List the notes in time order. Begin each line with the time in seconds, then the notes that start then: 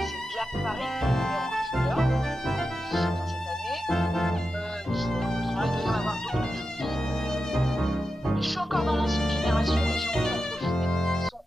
Already playing: B5
0.53 G1 G2 D3 G3 B3 F4
0.79 C4 C5
1.01 C2 C3 F3 A3 C4 F4 A5
1.51 A4 A5
1.72 C2 C3 F3 A3 C4 F4 F5
1.96 C2 C3 G3 A#3 C4 E4 E5 G5
2.09 C4 C5
2.22 D4 D5
2.43 G1 G2 C3 G3 A#3 C4 E4 E5
2.57 F4 F5
2.70 E4 E5
2.91 F2 E3 F3 A3 C4 F4 A4 C5 A5
3.89 F2 E3 F3 A3 C4 F4 A4 C5
4.13 F2 E3 F3 A3 C4 F4 A4 C5
4.38 F5
4.86 A#1 A#2 C3 F3 A#3 C4 D4 C5
5.22 G5
5.59 F1 F2 C3 F3 A#3 C4 D4 A5
5.84 A#1 A#2 D#3 F#3 A#3 D#4 F#4
5.95 A#5
6.29 A#1 A#2 D#3 F#3 A#3 D#4 F#4 F#5
6.34 F#4
6.43 F5
6.79 C2 C3 G#3 A#3 C4 G#4 D#5
6.83 D#4
7.52 C2 C3 G#3 A#3 C4 D#4 G#4
7.76 C#2 C#3 F3 G#3 C#4 D#4 F4
8.24 G#1 G#2 C#3 F3 G#3 C#4 D#4 F4
8.70 D2 D3 F3 A#3 D4 F4 A#4
9.07 D5
9.43 D2 D3 F3 A#3 D4 F4 D#5
9.67 D#2 D#3 F#3 A#3 D#4 F#4
9.77 F5
10.13 A#1 A#2 D#3 F#3 A#3 D#4 F#4 D#5
10.25 D5
10.60 F2 C3 F3 A3 C4 F4 C5
10.65 F4